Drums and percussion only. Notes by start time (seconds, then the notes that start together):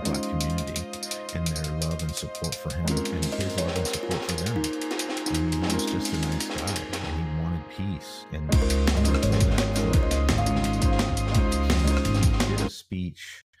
0.05 closed hi-hat, tambourine
0.14 tambourine
0.23 closed hi-hat, tambourine
0.41 closed hi-hat, tambourine
0.50 closed hi-hat
0.58 closed hi-hat
0.67 closed hi-hat
0.76 closed hi-hat, tambourine
0.93 closed hi-hat
1.03 tambourine
1.11 closed hi-hat, tambourine
1.29 closed hi-hat, tambourine
1.46 closed hi-hat, tambourine
1.56 tambourine
1.64 closed hi-hat, tambourine
1.82 closed hi-hat, tambourine
1.91 closed hi-hat
1.99 closed hi-hat
2.09 closed hi-hat
2.17 closed hi-hat, tambourine
2.35 closed hi-hat
2.44 tambourine
2.52 closed hi-hat, tambourine
2.70 closed hi-hat, tambourine
2.87 closed hi-hat, ride, tambourine
2.97 tambourine
3.05 closed hi-hat, ride, tambourine
3.22 closed hi-hat, open hi-hat, tambourine
3.32 closed hi-hat, ride
3.40 closed hi-hat, ride
3.50 closed hi-hat
3.58 closed hi-hat, ride, tambourine
3.67 snare
3.76 closed hi-hat, ride
3.85 snare, tambourine
3.93 closed hi-hat, ride, tambourine
4.11 snare, closed hi-hat, ride, tambourine
4.21 snare
4.29 closed hi-hat, ride, tambourine
4.38 tambourine
4.46 closed hi-hat, ride, tambourine
4.64 closed hi-hat, ride, tambourine
4.73 closed hi-hat
4.81 closed hi-hat, ride
4.91 snare, closed hi-hat
4.99 closed hi-hat, ride, tambourine
5.09 snare
5.17 closed hi-hat, ride
5.26 snare, tambourine
5.34 closed hi-hat, ride, tambourine
5.52 closed hi-hat, ride, tambourine
5.62 snare
5.70 closed hi-hat, ride, tambourine
5.79 tambourine
5.87 closed hi-hat, ride, tambourine
6.05 closed hi-hat, open hi-hat, tambourine
6.14 closed hi-hat, ride
6.23 closed hi-hat, ride
6.32 closed hi-hat
6.40 closed hi-hat, ride, tambourine
6.50 snare
6.58 closed hi-hat, ride
6.67 snare, tambourine
6.76 closed hi-hat, ride, tambourine
6.93 snare, closed hi-hat, ride, tambourine
7.03 snare
8.52 kick, closed hi-hat, ride, crash
8.70 closed hi-hat, ride, tambourine
8.87 snare, closed hi-hat, open hi-hat
8.96 ride, tambourine
9.05 closed hi-hat, ride, tambourine
9.15 cross-stick
9.22 closed hi-hat, ride
9.32 snare, tambourine
9.40 kick, closed hi-hat, ride, tambourine
9.50 snare
9.58 snare, closed hi-hat, ride
9.76 snare, closed hi-hat, ride, tambourine
9.93 kick, closed hi-hat, ride
10.11 snare, closed hi-hat, ride, tambourine
10.29 snare, closed hi-hat, ride
10.38 tambourine
10.46 closed hi-hat, ride, tambourine
10.55 snare
10.64 closed hi-hat, ride
10.73 tambourine
10.82 kick, closed hi-hat, ride, tambourine
10.92 snare
10.99 snare, closed hi-hat, ride
11.09 kick
11.17 closed hi-hat, ride, tambourine
11.27 snare
11.35 kick, closed hi-hat, ride
11.52 closed hi-hat, ride, tambourine
11.70 snare, closed hi-hat, open hi-hat
11.79 ride, tambourine
11.87 closed hi-hat, ride, tambourine
11.97 cross-stick
12.05 closed hi-hat, ride
12.14 snare, tambourine
12.23 kick, closed hi-hat, ride, tambourine
12.33 snare
12.40 snare, closed hi-hat, ride
12.58 snare, closed hi-hat, ride, tambourine